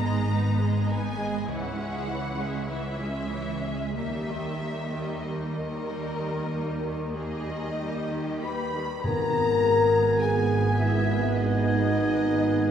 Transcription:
Already playing: G#1 G#2 A#5
0.02 G#3 B3 G#4 D#5
0.29 B3 D#4 B4
0.59 G#3 B3 G#4 D#5
0.87 B3 D#4 B4 G#5
1.16 G#3 B3 G#4 D#5
1.46 C#2 E3 E4 C#5 F#5
1.77 G#3 C#4 G#4 E5
2.07 E3 E4 C#5
2.37 G#3 C#4 G#4 E5
2.67 E3 E4 C#5 E5
2.99 G#3 C#4 G#4 E5
3.31 E3 E4 C#5
3.63 G#3 C#4 G#4 E5
3.95 D#2 G3 A#3 D#4 A#4 E5
4.28 D#3 G3 G4 D#5
4.60 G3 A#3 D#4 A#4
4.93 D#3 G3 G4 D#5
5.23 G3 A#3 A#4 D#5
5.55 D#3 G3
5.87 G3 A#3
6.19 D#3 G3
6.52 G3 A#3
6.83 D#3 G3
7.14 G3 A#3 D#4 G#4 D#5
7.47 D#3 G3
7.78 G3 A#3 G4
8.11 D#3 G3
8.42 G3 A#3 B4 B5
8.75 D#3 G3
9.04 G#1 G#2 B3 G#4 A#4 G#5 A#5
10.20 G#4 G#5
10.77 E4 E5
11.35 D#4 D#5

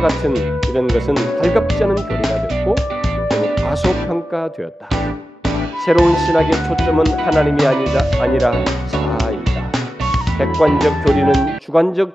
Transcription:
Already playing: A3 D4 F#4 B4
0.09 snare, clap, closed hi-hat
0.22 muted clean electric guitar stroke
0.35 D2 A3 D4 F#4, closed hi-hat
0.49 muted clean electric guitar stroke
0.62 muted clean electric guitar stroke, kick, closed hi-hat
0.76 muted clean electric guitar stroke
0.89 B1 A3 D4 F#4, kick, closed hi-hat
1.03 F#4 D5, muted clean electric guitar stroke
1.16 B2 A3 D4 F#4 B4 C#5, snare, clap, closed hi-hat
1.30 muted clean electric guitar stroke
1.43 A1 A3 B3 D4 G4 A#4, closed hi-hat
1.51 B4
1.56 E1, muted clean electric guitar stroke
1.69 A1 B3 D4 G4 D5, kick, closed hi-hat
1.83 muted clean electric guitar stroke
1.96 E5, muted clean electric guitar stroke, closed hi-hat
2.10 A1 B3 D4 G4
2.24 A1, snare, clap, closed hi-hat
2.37 muted clean electric guitar stroke
2.50 B1 B3 D4 G4 D5, closed hi-hat
2.63 muted clean electric guitar stroke
2.77 muted clean electric guitar stroke, kick, closed hi-hat
2.90 B3 D4 G4
3.03 A1 B3 D4 G4, kick, closed hi-hat
3.17 G4 B4, muted clean electric guitar stroke
3.30 A2 A3 D4 G4 B4, muted clean electric guitar stroke, snare, clap, closed hi-hat
3.43 B3 D4 G4
3.57 A1 B3 D4 G4, kick, closed hi-hat
3.71 E1, muted clean electric guitar stroke
3.84 A1 E3 A3 B3 D4 G4 B4, kick, snare, crash
4.91 A1 E3 A3 B3 D4 G4 B4, kick, snare
5.45 A1 E3 A3 B3 D4 G4 B4, kick, snare, crash
5.72 B5
5.98 D2 D3 F#3 B3 E4 F#4 B4 A5, kick, crash
6.12 A3 D4 E4 F#4 B4, muted clean electric guitar stroke
6.25 muted clean electric guitar stroke, closed hi-hat
6.38 D2 A3 D4 E4 F#4 B4
6.52 D2 F#5, muted clean electric guitar stroke, snare, clap, closed hi-hat
6.66 muted clean electric guitar stroke
6.78 E2 A3 D4 E4 F#4 B4, kick, closed hi-hat
6.92 muted clean electric guitar stroke
7.05 F#5, muted clean electric guitar stroke, kick, closed hi-hat
7.19 E4 F#4 B4
7.32 D2 E4 F#4 B4, closed hi-hat
7.45 muted clean electric guitar stroke
7.59 D3 D5, muted clean electric guitar stroke, snare, clap, closed hi-hat
7.72 E4 F#4 B4
7.85 D2 E4 F#4 B4, open hi-hat
7.99 F#1, muted clean electric guitar stroke, kick
8.12 B1 D3 A3 D4 F#4 A4 C#5, kick, closed hi-hat
8.26 A3 C#4 D4 F#4 B4, muted clean electric guitar stroke
8.39 muted clean electric guitar stroke, closed hi-hat
8.53 B1 A3 C#4 D4 F#4 A4 B4 C#5
8.66 B1, snare, clap, closed hi-hat
8.79 muted clean electric guitar stroke
8.93 D2 A3 C#4 D4 F#4 A4 B4 C#5, closed hi-hat
9.06 muted clean electric guitar stroke
9.20 muted clean electric guitar stroke, kick, closed hi-hat
9.33 muted clean electric guitar stroke
9.46 B1 D4 A4 C#5, kick, closed hi-hat
9.59 muted clean electric guitar stroke
9.74 B2, snare, clap, closed hi-hat
9.86 muted clean electric guitar stroke
10.00 B1 D4 A4 C#5 C#6, open hi-hat
10.14 B1, muted clean electric guitar stroke, kick
10.21 A#5
10.27 E2 D3 E3 A3 D4 E4 G4 B5, kick, closed hi-hat
10.40 G3 D4 E4 F#4 A4, muted clean electric guitar stroke
10.54 muted clean electric guitar stroke, closed hi-hat
10.67 E2 G3 A3 D4 E4 F#4 G4 A4
10.80 E2 D3 B3 G4 A5, snare, clap, closed hi-hat
10.94 muted clean electric guitar stroke
11.07 F#2 F#3 G3 A3 D4 E4 G4 A4 G5, kick, closed hi-hat
11.21 G5, muted clean electric guitar stroke
11.34 muted clean electric guitar stroke, kick, closed hi-hat
11.47 A3 D4 G4

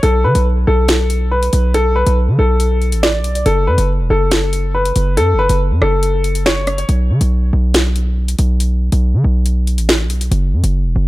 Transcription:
0.03 B1 A4, closed hi-hat
0.24 D3 B4
0.35 B1, closed hi-hat
0.67 B1 A4
0.88 finger snap, snare, closed hi-hat
1.10 closed hi-hat
1.31 B4
1.43 closed hi-hat
1.53 B1, closed hi-hat
1.74 A4, closed hi-hat
1.96 B4
2.07 B1, closed hi-hat
2.28 D3
2.39 B1 A4
2.60 closed hi-hat
2.82 closed hi-hat
2.92 A1, closed hi-hat
3.03 D5, finger snap, snare
3.19 B1
3.24 closed hi-hat
3.35 closed hi-hat
3.46 F#1 A4, closed hi-hat
3.67 F#2 B4
3.78 F#1, closed hi-hat
4.00 E1
4.10 F#1 A4
4.31 finger snap, snare, closed hi-hat
4.53 closed hi-hat
4.75 B4
4.85 closed hi-hat
4.96 F#1, closed hi-hat
5.17 F#2 A4, closed hi-hat
5.33 F#1
5.39 B4
5.49 F#1, closed hi-hat
5.71 F#2
5.82 F#1 A4, cross-stick
6.03 closed hi-hat
6.24 closed hi-hat
6.35 closed hi-hat
6.46 C#5, finger snap, snare
6.67 cross-stick, closed hi-hat
6.78 closed hi-hat
6.89 B1, closed hi-hat
7.10 D3
7.21 B1, closed hi-hat
7.53 B1
7.74 finger snap, snare, closed hi-hat
7.96 closed hi-hat
8.28 closed hi-hat
8.39 B1, closed hi-hat
8.60 closed hi-hat
8.92 B1, closed hi-hat
9.14 D3
9.24 B1
9.46 closed hi-hat
9.67 closed hi-hat
9.78 A1, closed hi-hat
9.89 finger snap, snare
10.05 B1
10.10 closed hi-hat
10.21 closed hi-hat
10.31 F#1, closed hi-hat
10.53 F#2
10.64 F#1, closed hi-hat
10.85 E1
10.96 F#1

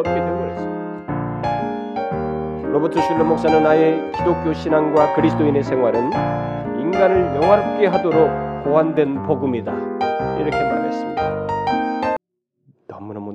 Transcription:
0.05 F2 F3 G#4 C5 F5
0.56 F3 G#3 D#4
1.08 A#1 D3
1.43 D5 F5 G#5
1.59 G#3 A#3 D4
1.96 A#4 C#5 G5
2.11 D#2 G3
2.62 G3 C#4 D#4
2.97 C#5 G5 A#5
3.16 A#1 A#2
3.48 A#4 C#5 G5
3.68 G3 C#4 D#4
4.14 A5
4.19 E2 C#5
4.68 G3 C#4 E4
4.97 C#5 A#5
5.01 G5
5.18 A#1 A#2
5.66 G3 C#4 E4
5.94 A5
6.12 A#1 D3 D5 F5 G#5
6.64 G#3 A#3 D4
6.93 G#4 D5 F5
7.14 F1
7.42 D5 F5 G#5
7.62 G#3 A#3 D4
7.93 G5
8.11 D2 G#4 C5 F5
8.64 F3 C4 D4
9.15 G2
9.67 G#3 B3 F4 G4
10.01 A#4 D#5 G5
10.19 C2 C3
10.52 A#4 F5
10.70 A#3 C4 D#4
11.17 G1 A#4 D#5 G5
11.49 A#5
11.67 A#3 C4 D#4 G5
12.03 C5 D#5 A5

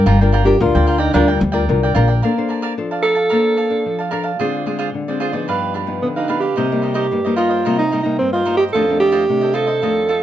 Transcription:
Already playing: D4 F4 A#4
0.06 G1 G3 F4 A#4 D5 G5
0.21 D4 F4 A#4 D5 G5
0.32 F4 A#4 D5 G5
0.45 D4 F4 G4 A#4, muted cavaquinho stroke
0.60 D2 D3 D4 F4 A#4
0.75 D2 A#4 D5 G5
0.87 F4 A#4 D5 G5
0.98 D#4 A#4 D5 G5
1.13 D2 G3 D4 F4 A#4 D5 G5
1.28 A#4 D5 G5
1.40 D2, muted cavaquinho stroke
1.52 D4 F4 A#4 D5 G5
1.68 C2 D3 D4 F4 A#4
1.83 A#4 D5 G5
1.95 A#1 D4 F4 A#4 D5 G5
2.08 A#4 D5 G5
2.22 A#3 D4 A4 A#4 C5 D5 F5 A5
2.38 D4 A4 C5
2.49 A#4 D5 F5 A5
2.62 A#4 D5 F5 A5
2.78 F3 D4 A4 C5
2.91 D5 F5 A5
3.03 A4 A#4 D5 F5 A5
3.15 D5 F5 A5
3.30 A#3 D4 A4 A#4 C5 D5 F5 A5
3.57 D5 F5 A5
3.70 D4 A4 C5
3.86 F3
3.99 D5 F5 A5
4.11 D4 A4 A#4 C5 D5 F5 A5
4.23 D5 F5 A5
4.39 D3 G#3 C4 F4 G#4 C5 D5
4.66 G#3 C4 F4 G#4 C5 D5
4.79 F4 G#4 C5 D5
4.94 D3
5.08 G#3 C4 F4 G#4 C5 D5
5.20 F4 G#4 C5 D5
5.33 F3 B3 D#4 G#4 C5 D5
5.48 G2 D4 G4 B4 F5
5.74 D4 G4 B4 F5
5.87 F3 B3 D#4
6.02 D3 B3
6.16 D#4 G4 B4 F5
6.28 F3 B3 D4 D#4 G4 B4 F5
6.40 G4 B4 F5
6.56 C3 G3 A#3 D#4 A#4 C5 D#5
6.72 G3 A#3 D#4
6.82 D#4 A#4 C5 D#5
6.94 D#4 G4 A#4 C5 D#5
7.11 G2 G3 A#3 D#4
7.25 G3 A#3 D#4 A#4 C5 D#5
7.36 D#4 F4 A#4 C5 D#5
7.49 A#4 C5 D#5
7.65 C3 G3 A#3 D#4 A#4 C5 D#5
7.79 D#4
7.91 G3 A#3 D#4 A#4 C5 D#5
8.03 G3 A#3 D#4
8.19 G2 C4
8.33 F4 A#4 C5 D#5
8.45 G3 A#3 D#4 A#4 C5 D#5
8.57 G4 A#4 C5 D#5
8.73 F2 D#3 A3 D4 F4 A4 C5 D#5
8.90 D#3 A3 D4
9.00 F4 G4 A4 C5 D#5
9.12 F4 A4 C5 D#5
9.29 C3 D#3 A3 D4
9.41 A4 C5 D#5
9.53 F4 A4 C5 D#5
9.67 A4 C5 D#5
9.82 F2 D#3 A3 D4 F4 A4 C5 D#5
10.09 F4 A4 C5 D#5

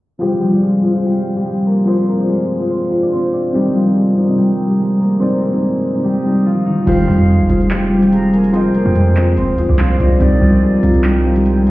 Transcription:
0.19 C3 F3 G3 C4 F4 G4 G#4 C5
0.41 F3 F4
0.51 F3 F4 G#4 D5
0.63 G#3 G#4
0.82 F3 F4 G#4 C5
0.93 F3 F4 C5
1.05 G3 G4
1.36 G3 G4
1.46 G#3 G#4
1.67 A#3 A#4
1.85 F3 C4 F4 G#4 C5
2.09 A#3 A#4
2.17 F3 F4 G#4 D5
2.28 G#3 G#4
2.59 F3 F4 G#4 C5
2.70 C4 C5
2.90 F3 F4 G#4 C5
3.03 D4 D5
3.12 C4 C5
3.33 D4 D5
3.52 C3 D#3 G3 C4 D#4 G4 D5
3.75 F3 F4
3.84 C3 C4 D#4 D5
3.96 G#3 G#4
4.15 C3 C4 D#4 D5
4.26 C3 C4 D#4 D#5
4.37 G3 G4
4.70 G3 G4
4.79 G#3 G#4
5.00 A#3 A#4
5.19 C3 C4 D#4 C5 D5
5.41 A#3 A#4
5.51 C3 C4 D#4 D5
5.62 G#3 G#4
5.93 C3 C4 D#4 D5
6.04 G3 G4
6.23 C3 C4 D#4 D5
6.46 F3 F4
6.66 D#3 D#4
6.86 F1 C3 F3 G3 C4 F4 G4 G#4 C5 F5, closed hi-hat, crash
7.07 F2 F3 F4
7.29 G#3 G#4
7.40 G#1
7.48 F1 F3 F4 G#4 C5, closed hi-hat
7.61 closed hi-hat
7.71 G3 G4, clap, closed hi-hat
7.90 F3 F4 G#4 C5
8.02 G3 G4, closed hi-hat
8.12 G#3 G#4 A#5, closed hi-hat
8.33 A#3 A#4 G#5, closed hi-hat
8.44 closed hi-hat
8.52 F3 C4 F4 G#4 C5 D#5 G5, closed hi-hat
8.75 A#3 A#4, closed hi-hat
8.86 F2
8.95 G#3 G#4, closed hi-hat
9.15 F3 F4 G#4 C5, clap, closed hi-hat
9.37 D#1 C4 C5, closed hi-hat
9.53 F2 F3
9.58 F4 G#4 C5, closed hi-hat
9.69 C2 D4 D5
9.78 C4 C5 F5, clap
9.98 C2 F3 D4 F4 G#4 C5 D5 D#5, closed hi-hat
10.19 C2 C3 D#3 G3 C4 D#4 G4 D5, closed hi-hat
10.41 C2 F3 F4
10.62 G#3 G#4
10.81 C2 C3 C4 D#4 F4, closed hi-hat
10.94 closed hi-hat
11.04 G3 G4, clap, closed hi-hat
11.23 C3 C4 D#4 F5
11.36 G3 G4, closed hi-hat
11.45 G#3 G#4 G5, closed hi-hat
11.66 A#4 F5, closed hi-hat

